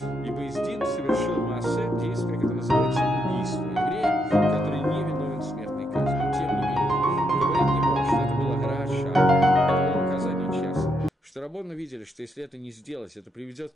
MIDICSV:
0, 0, Header, 1, 2, 480
1, 0, Start_track
1, 0, Key_signature, -5, "major"
1, 0, Tempo, 549954
1, 967, Time_signature, 3, 2, 24, 8
1, 1446, Tempo, 533333
1, 4806, Tempo, 557621
1, 6246, Tempo, 532387
1, 9872, End_track
2, 0, Start_track
2, 0, Title_t, "Grand piano"
2, 0, Program_c, 0, 0
2, 0, Control_c, 0, 64, 127
2, 0, Note_on_c, 0, 37, 56
2, 0, Note_on_c, 0, 49, 57
2, 0, Note_on_c, 0, 65, 47
2, 0, Note_on_c, 0, 68, 63
2, 0, Note_on_c, 0, 77, 82
2, 0, Note_on_c, 0, 80, 76
2, 5, Note_on_c, 0, 56, 40
2, 231, Note_off_c, 0, 65, 0
2, 244, Note_on_c, 0, 65, 41
2, 449, Note_off_c, 0, 68, 0
2, 450, Note_off_c, 0, 77, 0
2, 471, Note_off_c, 0, 56, 0
2, 481, Note_on_c, 0, 75, 72
2, 485, Note_on_c, 0, 56, 47
2, 700, Note_off_c, 0, 65, 0
2, 707, Note_on_c, 0, 73, 78
2, 713, Note_on_c, 0, 65, 50
2, 731, Note_off_c, 0, 75, 0
2, 934, Note_off_c, 0, 37, 0
2, 936, Note_off_c, 0, 49, 0
2, 949, Note_on_c, 0, 34, 57
2, 949, Note_on_c, 0, 46, 61
2, 951, Note_on_c, 0, 72, 77
2, 952, Note_off_c, 0, 56, 0
2, 953, Note_off_c, 0, 65, 0
2, 965, Note_off_c, 0, 73, 0
2, 966, Note_on_c, 0, 68, 55
2, 980, Control_c, 0, 64, 0
2, 988, Note_off_c, 0, 80, 0
2, 1116, Control_c, 0, 64, 127
2, 1183, Note_off_c, 0, 46, 0
2, 1196, Note_on_c, 0, 46, 47
2, 1432, Note_on_c, 0, 70, 71
2, 1444, Note_on_c, 0, 53, 44
2, 1450, Note_on_c, 0, 62, 46
2, 1452, Note_off_c, 0, 72, 0
2, 1650, Note_off_c, 0, 68, 0
2, 1670, Note_off_c, 0, 46, 0
2, 1683, Note_on_c, 0, 46, 47
2, 1901, Note_off_c, 0, 53, 0
2, 1914, Note_on_c, 0, 53, 55
2, 2115, Note_off_c, 0, 70, 0
2, 2124, Note_off_c, 0, 62, 0
2, 2131, Note_off_c, 0, 46, 0
2, 2145, Note_on_c, 0, 46, 58
2, 2351, Note_off_c, 0, 34, 0
2, 2378, Note_off_c, 0, 53, 0
2, 2380, Note_on_c, 0, 36, 68
2, 2383, Note_off_c, 0, 46, 0
2, 2386, Note_on_c, 0, 48, 73
2, 2386, Note_on_c, 0, 82, 99
2, 2400, Note_on_c, 0, 75, 77
2, 2408, Control_c, 0, 64, 0
2, 2553, Control_c, 0, 64, 127
2, 2614, Note_off_c, 0, 82, 0
2, 2622, Note_on_c, 0, 80, 101
2, 2626, Note_off_c, 0, 75, 0
2, 2631, Note_on_c, 0, 63, 58
2, 2640, Note_on_c, 0, 75, 65
2, 2880, Note_on_c, 0, 54, 49
2, 3108, Note_off_c, 0, 63, 0
2, 3122, Note_on_c, 0, 63, 50
2, 3315, Note_off_c, 0, 75, 0
2, 3341, Note_on_c, 0, 78, 92
2, 3360, Note_on_c, 0, 66, 61
2, 3364, Note_off_c, 0, 80, 0
2, 3581, Note_off_c, 0, 63, 0
2, 3585, Note_on_c, 0, 77, 99
2, 3590, Note_off_c, 0, 78, 0
2, 3594, Note_on_c, 0, 63, 65
2, 3787, Note_off_c, 0, 36, 0
2, 3789, Note_off_c, 0, 48, 0
2, 3804, Note_off_c, 0, 54, 0
2, 3813, Note_off_c, 0, 77, 0
2, 3822, Note_off_c, 0, 66, 0
2, 3827, Note_off_c, 0, 63, 0
2, 3831, Note_on_c, 0, 75, 83
2, 3840, Control_c, 0, 64, 0
2, 3841, Note_on_c, 0, 72, 59
2, 3848, Note_on_c, 0, 32, 66
2, 3852, Note_on_c, 0, 44, 70
2, 3872, Note_on_c, 0, 77, 74
2, 3895, Note_off_c, 0, 75, 0
2, 3934, Note_on_c, 0, 75, 83
2, 3944, Note_off_c, 0, 77, 0
2, 4019, Control_c, 0, 64, 127
2, 4084, Note_on_c, 0, 60, 48
2, 4297, Note_off_c, 0, 72, 0
2, 4311, Note_on_c, 0, 72, 63
2, 4318, Note_off_c, 0, 75, 0
2, 4319, Note_on_c, 0, 51, 42
2, 4321, Note_on_c, 0, 65, 50
2, 4548, Note_off_c, 0, 60, 0
2, 4561, Note_on_c, 0, 60, 44
2, 4804, Note_on_c, 0, 63, 50
2, 5005, Note_off_c, 0, 72, 0
2, 5010, Note_off_c, 0, 65, 0
2, 5026, Note_off_c, 0, 60, 0
2, 5039, Note_on_c, 0, 60, 45
2, 5255, Note_off_c, 0, 51, 0
2, 5256, Note_off_c, 0, 32, 0
2, 5258, Note_off_c, 0, 44, 0
2, 5268, Note_off_c, 0, 63, 0
2, 5274, Note_off_c, 0, 60, 0
2, 5275, Note_on_c, 0, 75, 67
2, 5289, Note_on_c, 0, 37, 62
2, 5292, Note_on_c, 0, 68, 47
2, 5294, Control_c, 0, 64, 0
2, 5385, Note_on_c, 0, 77, 69
2, 5403, Note_off_c, 0, 75, 0
2, 5435, Control_c, 0, 64, 127
2, 5504, Note_on_c, 0, 78, 73
2, 5519, Note_off_c, 0, 77, 0
2, 5531, Note_on_c, 0, 49, 43
2, 5613, Note_on_c, 0, 80, 70
2, 5640, Note_off_c, 0, 78, 0
2, 5749, Note_on_c, 0, 78, 78
2, 5755, Note_off_c, 0, 80, 0
2, 5770, Note_on_c, 0, 44, 45
2, 5867, Note_on_c, 0, 80, 84
2, 5870, Note_off_c, 0, 78, 0
2, 5979, Note_off_c, 0, 68, 0
2, 5988, Note_on_c, 0, 82, 85
2, 6002, Note_off_c, 0, 80, 0
2, 6003, Note_off_c, 0, 49, 0
2, 6016, Note_on_c, 0, 49, 45
2, 6102, Note_on_c, 0, 84, 88
2, 6108, Note_off_c, 0, 82, 0
2, 6220, Note_on_c, 0, 85, 87
2, 6222, Note_off_c, 0, 84, 0
2, 6250, Note_on_c, 0, 53, 48
2, 6347, Note_on_c, 0, 82, 83
2, 6357, Note_off_c, 0, 85, 0
2, 6454, Note_on_c, 0, 84, 89
2, 6481, Note_off_c, 0, 82, 0
2, 6482, Note_off_c, 0, 49, 0
2, 6495, Note_on_c, 0, 49, 56
2, 6562, Note_on_c, 0, 85, 93
2, 6594, Note_off_c, 0, 84, 0
2, 6682, Note_on_c, 0, 82, 99
2, 6693, Note_off_c, 0, 37, 0
2, 6698, Note_off_c, 0, 44, 0
2, 6707, Note_off_c, 0, 85, 0
2, 6714, Note_off_c, 0, 53, 0
2, 6721, Note_on_c, 0, 77, 68
2, 6723, Note_off_c, 0, 49, 0
2, 6734, Note_on_c, 0, 37, 69
2, 6738, Control_c, 0, 64, 0
2, 6800, Note_on_c, 0, 84, 88
2, 6827, Note_off_c, 0, 82, 0
2, 6880, Control_c, 0, 64, 127
2, 6936, Note_on_c, 0, 82, 91
2, 6944, Note_off_c, 0, 84, 0
2, 6961, Note_on_c, 0, 49, 51
2, 7055, Note_on_c, 0, 80, 89
2, 7072, Note_off_c, 0, 82, 0
2, 7167, Note_on_c, 0, 82, 88
2, 7190, Note_off_c, 0, 80, 0
2, 7193, Note_off_c, 0, 77, 0
2, 7199, Note_on_c, 0, 46, 51
2, 7207, Note_on_c, 0, 77, 62
2, 7415, Note_off_c, 0, 49, 0
2, 7429, Note_on_c, 0, 49, 57
2, 7661, Note_on_c, 0, 61, 60
2, 7851, Note_off_c, 0, 82, 0
2, 7871, Note_off_c, 0, 77, 0
2, 7879, Note_off_c, 0, 49, 0
2, 7893, Note_on_c, 0, 49, 69
2, 8112, Note_off_c, 0, 37, 0
2, 8116, Note_off_c, 0, 46, 0
2, 8126, Note_off_c, 0, 61, 0
2, 8128, Note_on_c, 0, 78, 102
2, 8132, Note_off_c, 0, 49, 0
2, 8132, Note_on_c, 0, 42, 81
2, 8133, Note_on_c, 0, 30, 76
2, 8148, Note_on_c, 0, 70, 85
2, 8154, Control_c, 0, 64, 0
2, 8249, Note_off_c, 0, 78, 0
2, 8255, Note_on_c, 0, 77, 98
2, 8327, Control_c, 0, 64, 127
2, 8374, Note_on_c, 0, 78, 100
2, 8376, Note_on_c, 0, 54, 58
2, 8384, Note_off_c, 0, 77, 0
2, 8493, Note_on_c, 0, 75, 90
2, 8503, Note_off_c, 0, 78, 0
2, 8610, Note_off_c, 0, 70, 0
2, 8611, Note_on_c, 0, 73, 85
2, 8621, Note_off_c, 0, 75, 0
2, 8621, Note_on_c, 0, 49, 47
2, 8624, Note_on_c, 0, 70, 58
2, 8834, Note_off_c, 0, 54, 0
2, 8848, Note_on_c, 0, 54, 50
2, 9088, Note_on_c, 0, 58, 53
2, 9320, Note_off_c, 0, 54, 0
2, 9334, Note_on_c, 0, 54, 57
2, 9553, Note_off_c, 0, 30, 0
2, 9553, Note_off_c, 0, 42, 0
2, 9564, Note_off_c, 0, 49, 0
2, 9572, Note_off_c, 0, 58, 0
2, 9576, Note_on_c, 0, 39, 64
2, 9580, Note_off_c, 0, 54, 0
2, 9581, Note_on_c, 0, 27, 63
2, 9607, Control_c, 0, 64, 0
2, 9772, Control_c, 0, 64, 127
2, 9830, Note_on_c, 0, 51, 46
2, 9872, Note_off_c, 0, 27, 0
2, 9872, Note_off_c, 0, 39, 0
2, 9872, Note_off_c, 0, 51, 0
2, 9872, Note_off_c, 0, 70, 0
2, 9872, Note_off_c, 0, 73, 0
2, 9872, End_track
0, 0, End_of_file